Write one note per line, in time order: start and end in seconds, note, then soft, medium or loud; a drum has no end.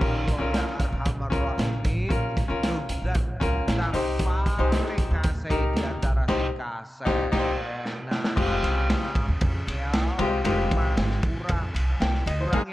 0.00 0.31 A#1 medium
0.00 0.27 C#4 medium
0.00 0.28 F4 medium
0.00 0.12 G4 medium
0.00 0.28 A#4 medium
0.00 kick loud
0.00 crash medium
0.28 kick medium
0.28 snare soft
0.28 closed hi-hat medium
0.38 0.60 C2 medium
0.38 1.02 C#4 medium
0.38 1.02 F4 medium
0.38 1.03 A#4 medium
0.54 snare loud
0.54 closed hi-hat medium
0.67 snare soft
0.80 0.90 C#2 medium
0.80 kick medium
0.80 closed hi-hat medium
0.92 1.23 A#1 medium
1.05 kick loud
1.05 closed hi-hat medium
1.30 1.52 C#2 medium
1.30 1.85 C#4 medium
1.30 1.85 F4 medium
1.30 1.86 A#4 medium
1.30 kick medium
1.30 closed hi-hat medium
1.58 1.78 A#1 medium
1.58 snare medium
1.58 closed hi-hat medium
1.85 2.05 A1 medium
1.85 kick loud
1.85 closed hi-hat medium
2.09 2.41 A#1 loud
2.09 2.36 C#4 medium
2.09 2.37 F4 medium
2.09 2.37 A#4 medium
2.09 kick loud
2.09 closed hi-hat medium
2.37 kick medium
2.37 snare soft
2.37 closed hi-hat medium
2.48 2.70 C2 medium
2.48 3.11 C#4 medium
2.48 3.12 F4 medium
2.48 3.12 A#4 medium
2.63 snare loud
2.63 closed hi-hat medium
2.89 2.99 C#2 medium
2.89 closed hi-hat medium
3.02 3.32 A#1 medium
3.15 kick loud
3.15 closed hi-hat medium
3.40 3.61 C#2 medium
3.40 3.93 C#4 medium
3.40 3.93 F4 medium
3.40 3.94 A#4 medium
3.40 kick medium
3.40 closed hi-hat medium
3.68 3.88 A#1 medium
3.68 snare loud
3.68 closed hi-hat medium
3.81 snare soft
3.93 4.44 C2 medium
3.93 4.45 D#4 medium
3.93 4.46 G4 medium
3.93 4.46 C5 medium
3.93 open hi-hat medium
4.19 kick loud
4.19 closed hi-hat medium
4.46 kick medium
4.46 closed hi-hat medium
4.58 4.79 C2 loud
4.58 5.21 D#4 medium
4.58 5.21 G4 medium
4.58 5.22 C5 medium
4.72 snare loud
4.72 closed hi-hat medium
4.86 snare soft
4.98 5.08 C#2 medium
4.98 kick medium
4.98 closed hi-hat medium
5.11 5.41 D#2 medium
5.24 kick loud
5.24 closed hi-hat medium
5.50 5.77 C2 medium
5.50 6.03 D#4 medium
5.50 6.04 G4 medium
5.50 6.04 A#4 medium
5.50 kick medium
5.50 closed hi-hat medium
5.77 5.97 D#2 medium
5.77 snare loud
5.77 closed hi-hat medium
6.02 6.23 B1 medium
6.02 kick medium
6.02 closed hi-hat medium
6.28 6.46 C2 loud
6.28 6.46 D#4 loud
6.28 6.46 G4 loud
6.28 6.47 C5 medium
6.28 kick loud
6.28 snare loud
6.28 crash medium
7.05 7.24 C2 loud
7.05 7.23 D#4 loud
7.05 7.24 G4 loud
7.05 7.25 C5 loud
7.05 kick loud
7.05 snare loud
7.32 7.50 C2 loud
7.32 7.50 D#4 loud
7.32 7.50 G4 loud
7.32 7.50 G5 loud
7.32 kick loud
7.32 snare loud
7.32 crash medium
7.39 7.54 C5 loud
7.86 snare medium
8.11 snare medium
8.24 snare medium
8.36 8.57 F1 loud
8.36 9.07 G#3 medium
8.36 9.07 C4 medium
8.36 9.08 F4 medium
8.36 9.08 G4 medium
8.36 kick loud
8.36 crash medium
8.63 8.93 C2 loud
8.63 snare soft
8.63 ride medium
8.90 snare loud
8.90 ride medium
9.03 snare soft
9.15 9.25 G#1 medium
9.15 kick medium
9.15 ride medium
9.28 9.38 D#2 medium
9.41 9.61 F2 loud
9.41 kick loud
9.41 ride medium
9.67 10.07 C2 medium
9.67 ride medium
9.93 snare loud
9.93 ride medium
10.06 snare soft
10.18 10.39 C2 loud
10.18 10.36 G#3 medium
10.18 10.37 C4 medium
10.18 10.37 F4 medium
10.18 10.37 G4 medium
10.18 ride medium
10.44 10.65 F1 loud
10.44 11.16 G#3 medium
10.44 11.16 C4 medium
10.44 11.16 F4 medium
10.44 11.16 G4 medium
10.44 ride medium
10.71 10.91 C2 medium
10.71 kick medium
10.71 ride medium
10.97 11.17 G#1 medium
10.97 snare loud
10.97 ride medium
11.11 snare soft
11.23 11.43 D#2 medium
11.23 kick loud
11.23 ride medium
11.49 11.69 F2 loud
11.49 kick loud
11.49 ride medium
11.74 11.94 C2 medium
11.74 ride medium
12.00 12.20 C2 medium
12.00 12.25 G5 medium
12.00 snare loud
12.00 ride medium
12.15 snare soft
12.26 12.46 D2 loud
12.26 12.39 D#5 medium
12.26 ride medium
12.41 12.64 C5 medium
12.53 12.64 D#2 loud
12.53 12.64 G#3 medium
12.53 12.64 A#3 medium
12.53 12.64 D#4 medium
12.53 12.64 G#4 medium
12.53 kick loud
12.53 ride medium